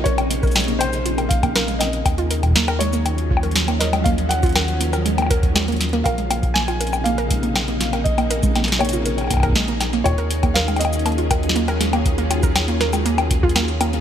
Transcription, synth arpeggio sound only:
X:1
M:4/4
L:1/16
Q:1/4=120
K:Ebdor
V:1 name="Synth arpeggio sound"
B z B, B A, B, z2 F B z B, B A, B, z | z F B z B, B A, B, z2 F B z B, B A, | B, z2 F B z B, B A, B, B z A, B, z B, | B A, B, z B, F B z B, B A, B, z B, F B |
z B, B A, B, z B, F B z B, B A, B, z B, | F B z B, B A, B, z B, F B z B, B A, B, | z B, F B z B, B A, B, z2 F B, z B, B, |]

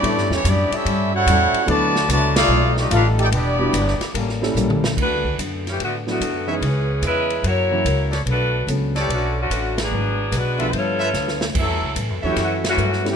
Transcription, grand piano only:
X:1
M:4/4
L:1/8
Q:"Swing" 1/4=146
K:D
V:1 name="Grand piano"
[G,B,CEA] z6 z | [F,B,DEA] z6 z | z [G,B,DEF] z3 [G,_B,CEA]3 | z4 z [F,A,B,DE] z [E,^G,B,C_E] |
z4 z [E,F,^A,CE] z2 | z2 [D,F,A,B,C] z4 z | z3 [D,=F,A,B,e]3 z2 | z3 [E,F,A,CE]3 z [G,A,B,CE] |]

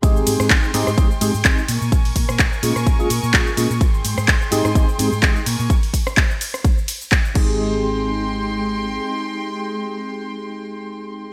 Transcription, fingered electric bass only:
X:1
M:4/4
L:1/16
Q:"Swing 16ths" 1/4=127
K:Ab
V:1 name="Fingered electric bass" clef=bass
A,,, z A,, A,, A,,, z A,, A,, A,,, z A,, A,, A,,, z B,, B,, | B,,, z B,, B,, B,,, z B,, B,, B,,, z B,, B,, B,,, z B,, B,, | A,,, z A,, A,, A,,, z A,, A,, A,,, z A,, A,, A,,, z B,, B,, | z12 z2 A,,,2- |
A,,,12 z4 | z16 |]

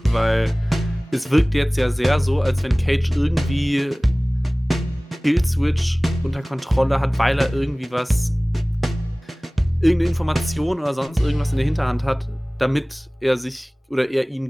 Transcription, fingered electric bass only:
X:1
M:4/4
L:1/8
Q:"Swing" 1/4=88
K:Emix
V:1 name="Fingered electric bass" clef=bass
A,,,4 G,,,2 F,,,2 | E,,,4 B,,,4 | E,,,4 B,,,4 | A,,,4 E,,,4 |
A,,,8 |]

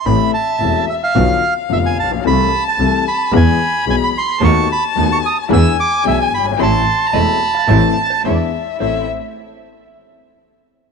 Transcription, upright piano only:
X:1
M:4/4
L:1/16
Q:1/4=110
K:Am
V:1 name="Upright piano" clef=bass
[A,,,A,,C,E,A,E]2 z2 [E,,,E,,C,E,A,E]2 z2 [B,,,B,,D,F,B,F]2 z2 [F,,,F,,D,F,B,F]2 z/2 A,,,/2 _B,,,/2 =B,,,/2 | [C,,C,E,A,CA]2 z2 [C,,C,E,A,CA]2 z2 [E,,E,^G,B,^G]2 z2 [B,,,B,,E,G,B,G]2 z2 | [^D,,^D,A,B,^F]2 z2 [D,,D,A,B,F]2 z2 [E,,E,B,=D^G]2 z2 [B,,,B,,E,B,DG]2 z/2 ^F,,,/2 =G,,,/2 ^G,,,/2 | [A,,,A,,E,A,CA]2 z2 [E,,,E,,E,A,CA]2 z2 [A,,,A,,E,A,CA]2 z2 [E,,E,B,D^G]2 z2 |
[A,,,CEA]2 z12 z2 |]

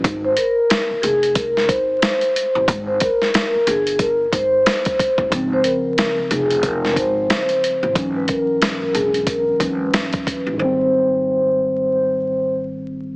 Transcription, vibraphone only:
X:1
M:4/4
L:1/16
Q:"Swing 16ths" 1/4=91
K:Ab
V:1 name="Vibraphone"
z c B2 B2 A2 B2 c6 | z c B2 B2 A2 B2 c6 | z c B2 B2 A2 B2 c6 | z =B _B2 B2 ^G2 B2 =B6 |
c12 z4 |]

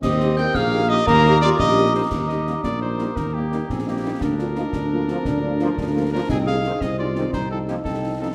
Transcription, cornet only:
X:1
M:6/8
L:1/8
Q:3/8=115
K:Eb
V:1 name="Cornet"
e2 g f2 e | B2 d e2 c | B e2 d c2 | B G2 A G2 |
B6- | B4- B B | A f2 e d2 | c =A G A2 A |]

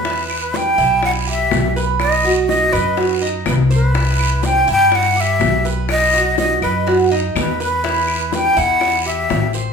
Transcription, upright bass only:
X:1
M:4/4
L:1/8
Q:1/4=123
K:Em
V:1 name="Upright bass" clef=bass
E,,3 B,,,3 B,,,2- | B,,,3 F,,3 C,,2- | C,,3 G,,3 B,,,2- | B,,,3 F,,3 E,,2- |
E,,3 E,,3 A,,,2 |]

